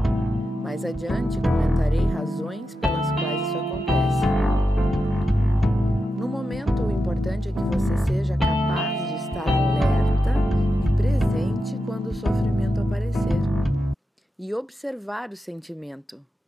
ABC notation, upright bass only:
X:1
M:4/4
L:1/8
Q:"Swing 16ths" 1/4=86
K:Am
V:1 name="Upright bass" clef=bass
A,,, z2 G,,, E,,,2 z2 | D,, z2 C,, G,,,2 G,,, ^G,,, | A,,, z2 A,,,3 G,,, ^C,, | D,, z2 C,, G,,,2 G,,, ^G,,, |
A,,, z2 A,,,3 G,,, ^C,, |]